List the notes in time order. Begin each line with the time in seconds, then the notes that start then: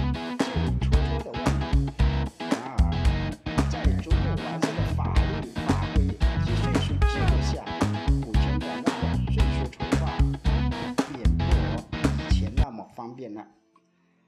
Already playing: C#2
0.04 muted overdriven electric guitar stroke
0.14 B3 E4 G#4, open hi-hat
0.30 muted overdriven electric guitar stroke
0.40 B3 E4 A#4, snare, clap, closed hi-hat
0.56 E2
0.67 B1, muted overdriven electric guitar stroke, closed hi-hat
0.81 C2, muted overdriven electric guitar stroke
0.92 C#2 B3 E4 G#4, kick, closed hi-hat
1.19 muted overdriven electric guitar stroke, closed hi-hat
1.34 B3 E4 G#4, muted fingered electric bass stroke
1.46 C#2, muted overdriven electric guitar stroke, snare, clap, closed hi-hat
1.61 B3 E4 G#4
1.72 C#3, muted overdriven electric guitar stroke, kick, open hi-hat
1.88 muted overdriven electric guitar stroke
1.99 C#2 B3 E4 A#4, kick, closed hi-hat
2.26 muted overdriven electric guitar stroke, open hi-hat
2.40 B3 E4 G#4
2.51 muted overdriven electric guitar stroke, snare, clap, closed hi-hat
2.66 muted overdriven electric guitar stroke
2.78 E2, kick, closed hi-hat
2.92 F1 B3 E4 G#4
3.05 F#1 E3 A#3 D#4, kick, closed hi-hat
3.32 muted overdriven electric guitar stroke, closed hi-hat
3.46 E3 A#3 D#4, muted fingered electric bass stroke
3.58 C#2, muted overdriven electric guitar stroke, snare, clap, closed hi-hat
3.73 E3 A#3 D#4
3.84 F#2, muted overdriven electric guitar stroke, kick, open hi-hat
3.99 muted overdriven electric guitar stroke
4.10 F#1 E3 A#3 D#4, kick, closed hi-hat
4.26 muted overdriven electric guitar stroke
4.37 E3 A#3 D#4, open hi-hat
4.52 muted overdriven electric guitar stroke
4.63 E3 A#3 E4, snare, clap, closed hi-hat
4.78 G#1
4.89 E1, muted overdriven electric guitar stroke, closed hi-hat
5.05 F1, muted overdriven electric guitar stroke
5.15 F#1 E3 A#3 D#4, kick, closed hi-hat
5.42 muted overdriven electric guitar stroke, open hi-hat
5.56 E3 A#3 D#4, muted fingered electric bass stroke
5.68 F#1, muted overdriven electric guitar stroke, snare, clap, closed hi-hat
5.82 E3 A#3 D#4
5.95 F#2, muted overdriven electric guitar stroke, kick, open hi-hat
6.09 muted overdriven electric guitar stroke
6.21 E3 A#3 E4, kick, closed hi-hat
6.36 F#1, muted overdriven electric guitar stroke
6.47 G#1 E3 A#3 E4, open hi-hat
6.62 A#1 G#4, muted overdriven electric guitar stroke
6.73 F#1, muted overdriven electric guitar stroke, snare, clap, closed hi-hat
6.89 F#1, muted overdriven electric guitar stroke
7.01 G#4, kick, open hi-hat
7.15 G#1 E3 A#3 D#4
7.26 C#2 B3 E4 G#4, kick, closed hi-hat
7.52 muted overdriven electric guitar stroke, closed hi-hat
7.67 B3 E4 G#4, muted fingered electric bass stroke
7.80 G#2, muted overdriven electric guitar stroke, snare, clap, closed hi-hat
7.94 B3 E4 G#4
8.06 C#3, muted overdriven electric guitar stroke, kick, open hi-hat
8.23 muted overdriven electric guitar stroke
8.34 C#2 B3 E4 G#4, kick, closed hi-hat
8.50 muted overdriven electric guitar stroke
8.61 B3 E4 G#4, open hi-hat
8.77 muted overdriven electric guitar stroke
8.86 B3 E4 A#4, snare, clap, closed hi-hat
9.02 E2
9.14 B1, muted overdriven electric guitar stroke, closed hi-hat
9.27 C2, muted overdriven electric guitar stroke
9.38 C#2 B3 E4 G#4, kick, closed hi-hat
9.64 muted overdriven electric guitar stroke, closed hi-hat
9.80 B3 E4 G#4, muted fingered electric bass stroke
9.91 C#2, muted overdriven electric guitar stroke, snare, clap, closed hi-hat
10.07 B3 E4 G#4
10.18 C#3, muted overdriven electric guitar stroke, kick, open hi-hat
10.34 muted overdriven electric guitar stroke
10.45 C#2 B3 E4 A#4, kick, closed hi-hat
10.59 muted overdriven electric guitar stroke
10.71 B3 E4 A#4, open hi-hat
10.86 muted overdriven electric guitar stroke
10.98 muted overdriven electric guitar stroke, snare, clap, closed hi-hat
11.14 muted overdriven electric guitar stroke
11.25 E2, kick, closed hi-hat
11.40 F1 B3 E4 G#4
11.51 F#1 E3 A#3 D#4, kick, closed hi-hat
11.78 muted overdriven electric guitar stroke, closed hi-hat
11.93 E3 A#3 D#4, muted fingered electric bass stroke
12.04 C#2, muted overdriven electric guitar stroke, snare, clap, closed hi-hat
12.19 E3 A#3 D#4
12.31 F#2, muted overdriven electric guitar stroke, kick, open hi-hat
12.47 muted overdriven electric guitar stroke
12.57 F#1 E3 A#3 D#4, kick, closed hi-hat